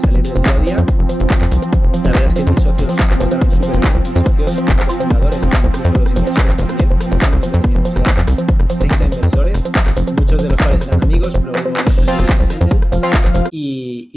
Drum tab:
CC |----------------|----------------|----------------|----------------|
HH |x-oxx-oxx-oxx-ox|x-oxx-oxx-oxx-ox|x-oxx-oxx-oxx-ox|x-oxx-oxx-oxx-ox|
SH |xxxxxxxxxxxxxxxx|xxxxxxxxxxxxxxxx|xxxxxxxxxxxxxxxx|xxxxxxxxxxxxxxxx|
CP |----x-------xx--|----x-------xx--|----x-------xx--|----x-------xx--|
SD |----------------|----------------|----------------|r--r--r--r--r--r|
BD |o---o---o---o---|o---o---o---o---|o---o---o---o---|o---o---o---o---|

CC |----------------|----------------|----------------|x---------------|
HH |x-oxx-oxx-oxx-ox|x-oxx-oxx-oxx-ox|x-oxx-oxx-ox----|x-oxx-oxx-oxx-ox|
SH |xxxxxxxxxxxxxxxx|xxxxxxxxxxxxxxxx|xxxxxxxxxxxx----|xxxxxxxxxxxxxxxx|
CP |----x-------xx--|----x-------xx--|----x--------x-x|----x-------xx--|
SD |--r--r--r--r--r-|-r--r--r--r--r--|r--r--r--r------|r--r--r--r--r--r|
BD |o---o---o---o---|o---o---o---o---|o---o---o-------|o---o---o---o---|